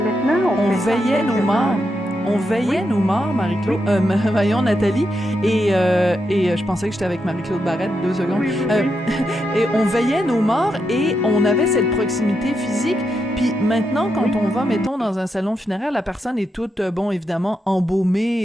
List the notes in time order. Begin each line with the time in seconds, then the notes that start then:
Already playing: A2 B3 E4 F#4
0.25 D#4 G4
0.74 A3 C#4 A4
1.25 G3
1.73 F#3 C#4
2.74 G#2 G#3 C4 E4
3.76 D#4
6.30 D#4
6.82 C#3 G#3 C#4 E4
7.82 F#3
8.32 E3 F#4
8.80 G#4
9.78 E3
10.26 E4
10.74 A2 F#3 C#4 F#4
11.23 B3
11.73 D#4
12.20 C#4
13.62 A3
14.07 D#4
14.54 G3 C#4 E4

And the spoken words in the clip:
Maintenant, on, on veillait nos morts. On veillait nos morts, Marie-Claude. Euh, voyons, Nathalie. Et, euh, et euh, je pensais que j'étais avec Marie-Claude Barrette, deux secondes. Oui, oui, Euh, oui. et on veillait nos morts et on avait cette proximité physique. Puis maintenant, quand Oui. on va, mettons, dans un salon funéraire, la personne est toute, euh, bon, évidemment, embaumée